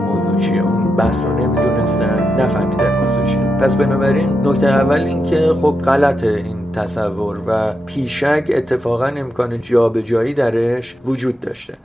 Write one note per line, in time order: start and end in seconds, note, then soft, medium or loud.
0.00 1.01 G2 soft
0.00 1.06 D3 soft
0.00 0.66 A#3 soft
0.00 0.76 A#4 medium
0.13 0.42 F3 soft
0.28 0.48 G3 soft
0.47 0.77 F3 soft
0.66 0.96 A#3 soft
0.84 1.03 F3 soft
1.03 2.74 D2 medium
1.22 1.52 A3 soft
1.40 1.71 A2 soft
1.57 1.90 A3 soft
1.57 2.17 D5 medium
1.80 2.11 F3 soft
1.98 2.18 G3 soft
2.18 2.50 F3 soft
2.18 2.79 E5 medium
2.38 2.71 A3 soft
2.58 2.79 F3 soft
2.79 4.73 C2 soft
2.79 4.07 D5 medium
3.02 3.34 A#3 soft
3.21 3.55 G2 soft
3.42 3.76 A#3 soft
3.64 3.98 G3 soft
3.87 4.08 A3 soft
4.05 4.44 G3 soft
4.05 4.75 C5 soft
4.30 4.68 A#3 soft
4.55 4.77 G3 soft
4.75 9.16 F2 soft
4.75 9.16 C3 soft
4.75 9.16 A3 soft
4.75 9.17 C4 soft
4.75 9.16 A4 soft
4.75 9.17 C5 soft
4.75 9.16 F5 soft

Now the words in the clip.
موضوع چیه. اون بحث رو نمی‌دونستن نفهمیدن موضوع چیه. پس بنابراین نکته اول این که خب غلطه این تصور و پیشک اتفاقا امکان جابجایی درش وجود داشته.